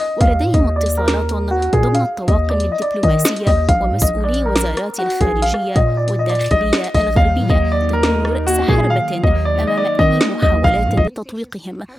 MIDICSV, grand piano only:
0, 0, Header, 1, 2, 480
1, 0, Start_track
1, 0, Key_signature, -6, "minor"
1, 0, Tempo, 434783
1, 229, Time_signature, 4, 2, 24, 8
1, 12228, End_track
2, 0, Start_track
2, 0, Title_t, "Grand piano"
2, 0, Program_c, 0, 0
2, 0, Note_on_c, 0, 75, 85
2, 206, Note_off_c, 0, 75, 0
2, 232, Note_on_c, 0, 77, 104
2, 576, Note_off_c, 0, 77, 0
2, 595, Note_on_c, 0, 75, 76
2, 814, Note_off_c, 0, 75, 0
2, 839, Note_on_c, 0, 74, 88
2, 1056, Note_off_c, 0, 74, 0
2, 1076, Note_on_c, 0, 70, 85
2, 1633, Note_off_c, 0, 70, 0
2, 1666, Note_on_c, 0, 66, 88
2, 1886, Note_off_c, 0, 66, 0
2, 1912, Note_on_c, 0, 68, 91
2, 2129, Note_off_c, 0, 68, 0
2, 2147, Note_on_c, 0, 77, 87
2, 2493, Note_off_c, 0, 77, 0
2, 2516, Note_on_c, 0, 75, 78
2, 2735, Note_off_c, 0, 75, 0
2, 2757, Note_on_c, 0, 74, 85
2, 2975, Note_off_c, 0, 74, 0
2, 3000, Note_on_c, 0, 75, 79
2, 3101, Note_off_c, 0, 75, 0
2, 3111, Note_on_c, 0, 74, 93
2, 3329, Note_off_c, 0, 74, 0
2, 3348, Note_on_c, 0, 75, 91
2, 3800, Note_off_c, 0, 75, 0
2, 3831, Note_on_c, 0, 75, 88
2, 4049, Note_off_c, 0, 75, 0
2, 4071, Note_on_c, 0, 77, 105
2, 4415, Note_off_c, 0, 77, 0
2, 4435, Note_on_c, 0, 75, 77
2, 4654, Note_off_c, 0, 75, 0
2, 4678, Note_on_c, 0, 74, 82
2, 4896, Note_off_c, 0, 74, 0
2, 4920, Note_on_c, 0, 70, 77
2, 5475, Note_off_c, 0, 70, 0
2, 5504, Note_on_c, 0, 66, 84
2, 5725, Note_off_c, 0, 66, 0
2, 5751, Note_on_c, 0, 68, 92
2, 5968, Note_off_c, 0, 68, 0
2, 5986, Note_on_c, 0, 77, 94
2, 6332, Note_off_c, 0, 77, 0
2, 6355, Note_on_c, 0, 75, 84
2, 6574, Note_off_c, 0, 75, 0
2, 6593, Note_on_c, 0, 74, 83
2, 6813, Note_off_c, 0, 74, 0
2, 6834, Note_on_c, 0, 75, 75
2, 6938, Note_off_c, 0, 75, 0
2, 6951, Note_on_c, 0, 74, 90
2, 7168, Note_off_c, 0, 74, 0
2, 7187, Note_on_c, 0, 75, 96
2, 7639, Note_off_c, 0, 75, 0
2, 7667, Note_on_c, 0, 75, 88
2, 7886, Note_off_c, 0, 75, 0
2, 7912, Note_on_c, 0, 77, 100
2, 8255, Note_off_c, 0, 77, 0
2, 8276, Note_on_c, 0, 75, 76
2, 8495, Note_off_c, 0, 75, 0
2, 8519, Note_on_c, 0, 74, 86
2, 8736, Note_off_c, 0, 74, 0
2, 8757, Note_on_c, 0, 70, 83
2, 9314, Note_off_c, 0, 70, 0
2, 9346, Note_on_c, 0, 66, 93
2, 9566, Note_off_c, 0, 66, 0
2, 9590, Note_on_c, 0, 68, 91
2, 9808, Note_off_c, 0, 68, 0
2, 9827, Note_on_c, 0, 77, 89
2, 10173, Note_off_c, 0, 77, 0
2, 10195, Note_on_c, 0, 75, 76
2, 10414, Note_off_c, 0, 75, 0
2, 10436, Note_on_c, 0, 74, 86
2, 10654, Note_off_c, 0, 74, 0
2, 10680, Note_on_c, 0, 75, 80
2, 10781, Note_off_c, 0, 75, 0
2, 10791, Note_on_c, 0, 74, 92
2, 11008, Note_off_c, 0, 74, 0
2, 11027, Note_on_c, 0, 75, 93
2, 11479, Note_off_c, 0, 75, 0
2, 11507, Note_on_c, 0, 75, 87
2, 11726, Note_off_c, 0, 75, 0
2, 11748, Note_on_c, 0, 77, 105
2, 12093, Note_off_c, 0, 77, 0
2, 12114, Note_on_c, 0, 75, 74
2, 12228, Note_off_c, 0, 75, 0
2, 12228, End_track
0, 0, End_of_file